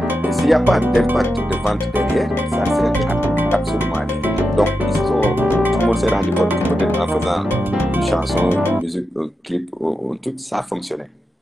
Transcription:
Already playing: fingered electric bass E2
0.01 grand piano A3 D4 D#4 G4
0.10 cowbell, high conga, low agogo
0.23 grand piano G3 B3 D4 F#4, high conga, low agogo
0.39 trombone B3, cowbell, high conga, low timbale, low agogo
0.51 fingered electric bass B1, high conga
0.66 trombone A3, cowbell, high conga, low conga, low agogo
0.81 grand piano G3 B3 D4 F#4, trombone B3, high conga, low agogo
0.94 fingered electric bass F1, grand piano G3 B3 D4 F#4, cowbell, high conga, low timbale
1.09 low agogo
1.16 grand piano G3 B3 D4 F#4
1.24 trombone A#3, cowbell
1.37 grand piano G#3 A#3 D#4 G4, high conga, low agogo
1.52 cowbell, high conga, low timbale, low agogo
1.65 fingered electric bass A#1, cowbell, high conga
1.81 cowbell, high conga, low agogo
1.94 fingered electric bass C2, grand piano G#3 C4 D4 G4, high conga, low agogo
2.08 fingered electric bass D#2, grand piano G#3 C4 D4 G4, cowbell, high conga, low timbale
2.30 grand piano G#3 C4 D4 G4
2.37 cowbell, high conga, low agogo, claves
2.52 grand piano G3 A#3 C4 F4, high conga, low agogo
2.66 trombone D4, cowbell, high conga, low timbale, low agogo
2.79 fingered electric bass A#1, high conga
2.95 trombone C4, cowbell, high conga, low conga, low agogo, claves
3.09 grand piano G3 A#3 C4 F4, trombone D4, high conga, low conga, low agogo
3.23 fingered electric bass A1, grand piano G3 A#3 C4 F4, cowbell, high conga, low timbale
3.37 high conga, low agogo, claves
3.45 grand piano G3 A#3 C4 F4
3.51 trombone C4, cowbell
3.67 grand piano G3 B3 C4 E4, high conga, low agogo
3.81 cowbell, high conga, low timbale, low agogo, claves
3.94 fingered electric bass D2, cowbell, high conga
4.09 cowbell, high conga, low agogo
4.22 fingered electric bass A1, grand piano F#3 A3 C4 E4, low agogo, claves
4.36 fingered electric bass G1, grand piano F#3 A3 C4 D4, cowbell, high conga, low timbale
4.52 high conga
4.58 grand piano F#3 A3 C4 E4
4.66 cowbell, low agogo, claves
4.80 grand piano F#3 A3 B3 D4, high conga, low agogo
4.95 trombone G4, cowbell, high conga, low timbale, low agogo
5.08 fingered electric bass D2, high conga
5.23 trombone F#4, cowbell, high conga, low conga, low agogo, claves
5.36 grand piano F#3 A3 B3 D4, trombone G4, high conga, low conga, low agogo
5.50 fingered electric bass A#1, grand piano F#3 A3 B3 D4, cowbell, high conga, low timbale
5.65 low agogo, claves
5.73 grand piano F#3 A3 B3 D4
5.79 trombone F4, cowbell, high conga
5.93 grand piano F3 G#3 C4 D4, high conga, low agogo
6.08 cowbell, high conga, low timbale, low agogo, claves
6.21 fingered electric bass F2, cowbell, high bongo, high conga
6.32 high bongo
6.36 trombone G#3, cowbell, high conga, high timbale, low agogo
6.51 trombone C3, grand piano F3 G#3 C4 D4, high bongo, high conga, high timbale, low agogo, claves
6.61 fingered electric bass D#2, low bongo
6.65 grand piano F3 G#3 C4 D4, trombone F3, cowbell, low timbale
6.70 low bongo
6.80 trombone G#3, low bongo, low timbale
6.86 grand piano F3 G#3 C4 D4, low bongo
6.94 trombone G3, cowbell, high conga, low agogo
7.08 trombone D#3, high conga, low agogo
7.15 grand piano F3 G3 A#3 D4
7.22 cowbell, high conga, low timbale, low agogo
7.36 fingered electric bass G2, high conga
7.44 grand piano F3 G3 A#3 D4
7.51 cowbell, high conga, low conga, low agogo
7.66 high conga, low conga, low agogo
7.72 grand piano F3 G3 A#3 C4
7.79 fingered electric bass C2, cowbell, high conga, low timbale
7.94 trombone F4, high conga, low agogo
8.01 grand piano F3 G3 A#3 D4
8.08 trombone E4, cowbell, high conga
8.22 trombone G3, high conga, low agogo
8.29 grand piano E3 G3 A#3 D4
8.37 trombone A#3, cowbell, high conga, low timbale, low agogo
8.51 fingered electric bass G2, trombone D4, cowbell, high conga
8.58 grand piano E3 G3 A#3 D4
8.66 trombone E4, cowbell, high conga, low agogo
8.80 fingered electric bass C2

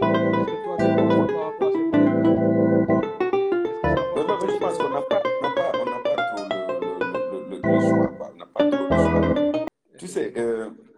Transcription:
0.01 tonewheel organ A2 E3 G3 C4 B4, hollow-body jazz guitar B4
0.14 hollow-body jazz guitar C5
0.33 hollow-body jazz guitar B4
0.48 hollow-body jazz guitar A4
0.65 hollow-body jazz guitar G#4
0.78 tonewheel organ A2 E3 G3 C4 B4, hollow-body jazz guitar G4
0.98 hollow-body jazz guitar A4
1.10 hollow-body jazz guitar B4
1.29 hollow-body jazz guitar G#4
1.43 hollow-body jazz guitar A4
1.62 hollow-body jazz guitar G4
1.75 hollow-body jazz guitar E4
1.93 tonewheel organ A2 E3 G3 C4 B4, hollow-body jazz guitar D4
2.06 hollow-body jazz guitar C4
2.25 hollow-body jazz guitar E4
2.36 tonewheel organ A2 E3 G3 C4 B4
2.88 tonewheel organ A2 E3 G3 C4 B4
3.03 hollow-body jazz guitar A4
3.20 hollow-body jazz guitar F#4
3.33 hollow-body jazz guitar G4
3.52 hollow-body jazz guitar F4
3.65 hollow-body jazz guitar A4
3.83 tonewheel organ D2 D3 F3 E4 A4, hollow-body jazz guitar B4
3.97 hollow-body jazz guitar C5
4.17 hollow-body jazz guitar A4
4.29 hollow-body jazz guitar B4
4.48 hollow-body jazz guitar G#4
4.61 hollow-body jazz guitar A4
4.80 hollow-body jazz guitar B4
4.93 hollow-body jazz guitar C5
5.11 hollow-body jazz guitar D5
5.25 hollow-body jazz guitar C5
5.44 hollow-body jazz guitar B4
5.57 hollow-body jazz guitar C#5
5.74 hollow-body jazz guitar C5
5.87 hollow-body jazz guitar B4
6.05 hollow-body jazz guitar D5
6.18 hollow-body jazz guitar F5
6.37 hollow-body jazz guitar D#5
6.51 hollow-body jazz guitar E5
6.69 hollow-body jazz guitar C5
6.82 hollow-body jazz guitar A4
7.01 hollow-body jazz guitar B4
7.15 hollow-body jazz guitar C5
7.63 tonewheel organ A2 E3 G3 C4 B4
8.60 hollow-body jazz guitar D4 D5
8.72 hollow-body jazz guitar C#4 C#5
8.90 tonewheel organ E2 E3 G#3 D4 B4, hollow-body jazz guitar C4 C5
9.05 hollow-body jazz guitar B3 B4
9.23 hollow-body jazz guitar C4 C5
9.36 hollow-body jazz guitar D4 D5
9.54 hollow-body jazz guitar D#4 D#5

